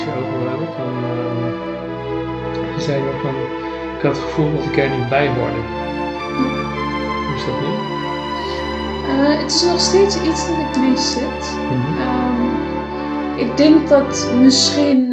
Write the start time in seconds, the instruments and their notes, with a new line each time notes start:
Already playing: double bass section A1, viola section E3 E4, cello section C4, violin section A4 C5 F5
0.22 viola section E3 E4, violin section A4 C5 E5
0.76 double bass section B1, viola section E3 E4, cello section D4, violin section G#4 B4 D5
1.30 viola section E3 E4, cello section E4, violin section G#4 B4
1.86 double bass section B1, viola section E3 E4, cello section G#4, violin section G#4 B4
2.40 viola section E3 E4, violin section G#4 B4, cello section A4
2.93 double bass section C2, viola section E3 E4, violin section A4
3.48 viola section E3 E4, violin section A4
4.01 double bass section C2, viola section E3 E4, cello section G4, violin section A4
4.56 viola section E3 E4, violin section A4 G5
5.09 double bass section D2, viola section F3 D4, cello section F4, violin section A4 C5 F5
5.64 viola section F3 D4, violin section A4 C5 A5
6.18 double bass section D2, viola section F3 D4, cello section A4, violin section C5 D6
6.22 violin section A4
6.74 viola section F3 D4, violin section A4 C5 C6
7.29 double bass section D2, viola section F3, cello section G4, violin section C5 B5
7.33 viola section D4, violin section A4
7.85 viola section F3 D4, cello section F4, violin section A4 C5
8.41 double bass section D2, viola section F3 D4, cello section G4, violin section A4 C5
8.99 viola section F3 D4, violin section A4 C5
9.52 double bass section D2, viola section F#3 D4, cello section F#4, violin section A4 C5 A5
10.08 viola section F#3 D4, violin section A4 C5
10.63 double bass section D2, viola section F#3 D4, cello section E4, violin section A4 C5
11.19 viola section F#3 D4, cello section D4, violin section A4 C5
11.75 double bass section D2, viola section F#3 D4, cello section F#4, violin section A4 C5
12.32 viola section F#3 D4, cello section E4, violin section A4 C5
12.87 double bass section D2, viola section F#3 D4, cello section F#4, violin section A4 C5
13.42 viola section F#3 D4, cello section G4, violin section A4 C5
13.99 double bass section G1, viola section F3 D4, violin section G4 B4 D5
14.55 viola section F3 D4, violin section G4 B4 E5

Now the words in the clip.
je over wil hebben. Van, ehm, je zei nog van, ik had het gevoel dat ik er niet bij hoorde. Ja. Hoe is dat nu? Eh, het is nog steeds iets dat ik mee zit. Mhm. Ehm, ik denk dat misschien